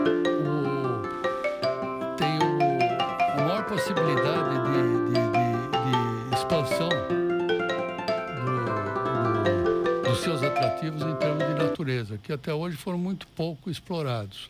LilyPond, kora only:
\new Staff \with { instrumentName = "Kora" } { \time 12/8 \key f \lydian \tempo 4. = 102 << { d'16 r16 g'8 f'4 g'4 g'4. c'4 g'8~ | g'8 r16 g''16 f''16 e''16 d''16 e''16 f''16 e''16 d''16 c''16 b'16 c''16 b'16 a'16 g'16 f'16 g'16 a'16 g'16 f'16 e'16 d'16~ | d'16 r16 g'8 f'4 g'4 g'4. c'4 g'8~ | g'8 f''16 a''16 g''16 f''16 e''16 g''16 f''16 a''16 f''16 g''16 f''16 c''16 d''16 b'16 c''16 a'16 b'16 g'16 a'16 f'16 g'16 e'16~ |
e'16 r16 g'8 g'8 f'8 e''4. r4 e'4 d'8 | } \\ { f4 r8 c'4 a'8 r4 c4 e'4 | f4 r8 c'4 a'8 r4 c4 e'4 | f4 r8 c'4 a'8 r4 c4 e'4 | f4 r8 c'4 a'8 r4 c4 e'4 |
f4 r8 c'4 a'8 r4 c4 e'4 | } >> }